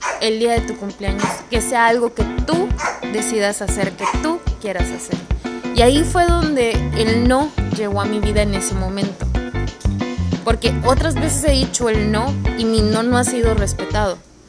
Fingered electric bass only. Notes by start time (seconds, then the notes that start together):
5.78 G1
6.29 B1
6.61 muted fingered electric bass stroke
6.75 D2
7.08 G2
7.41 muted fingered electric bass stroke
7.58 G2
7.92 G2
8.24 F#1
8.38 G1
8.71 A#1
9.22 B1
9.54 G1
9.68 muted fingered electric bass stroke
9.86 G2
10.18 F2
10.65 D2
10.84 F#1
10.97 G1
11.48 B1
11.81 muted fingered electric bass stroke
11.95 D2
12.27 G2
12.61 muted fingered electric bass stroke
12.78 G2
13.11 G2
13.44 E1
13.58 F1
13.91 G1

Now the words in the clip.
el día de tu cumpleaños, que sea algo que tú decidas hacer, que tú quieras hacer. Y ahí fue donde el no llegó a mi vida en ese momento. Porque otras veces he dicho el no y mi no no ha sido respetado.